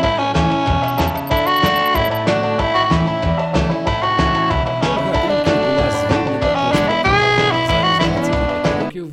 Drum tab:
RD |xxxxxxxx|xxxxxxxx|xxxxxxxx|xxxxxxxx|
SD |--o---o-|--o---o-|--o---o-|--o---o-|
BD |o---o---|o---o---|o---o---|o---o---|

RD |xxxxxxxx|xxxxxxxx|xxxxxxxx|
SD |--o---o-|--o---o-|--o---o-|
BD |o---o---|o---o---|o---o---|